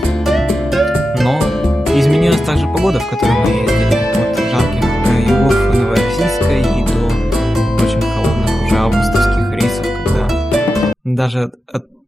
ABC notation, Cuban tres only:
X:1
M:4/4
L:1/8
Q:1/4=132
K:Ephr
V:1 name="Cuban tres"
A D2 F2 A d2 | E2 ^G2 E G2 c | E c2 E2 A2 f | F2 B B2 e2 c |
E c2 E2 A2 f | F2 B B2 e2 c |]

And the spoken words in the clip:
Но изменилась также погода, в которой мы ездили. От жарких э, югов Новороссийска и до, впрочем, холодных уже августовских рейсов, когда даже от,